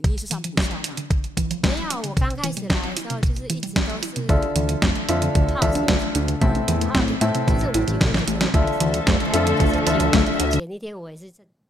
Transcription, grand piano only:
\new Staff \with { instrumentName = "Grand piano" } { \time 4/4 \key d \minor \tempo 4 = 113 r1 | r1 | <d d' f' a' e''>4. <d d' f' a' e''>4 <d d' f' a' e''>4. | <a, c' e' a' e''>4. <a, c' e' a' e''>2~ <a, c' e' a' e''>8 |
<d d' f' a' e''>4. <d d' f' a' e''>4 <d d' f' a' e''>4. | }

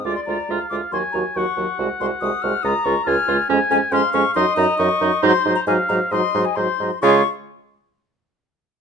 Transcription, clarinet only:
\new Staff \with { instrumentName = "Clarinet" } { \time 4/4 \key des \major \tempo 4 = 137 f'8 f'8 f'8 f'8 ges'8 ges'8 ges'8 ges'8 | ges'8 ges'8 ges'8 ges'8 f'8 f'8 f'8 f'8 | des'8 des'8 des'8 des'8 ees'8 ees'8 ees'8 ees'8 | ees'8 ees'8 ees'8 ees'8 ees'8 ees'8 ees'8 ees'8 |
f'8 r2. r8 | }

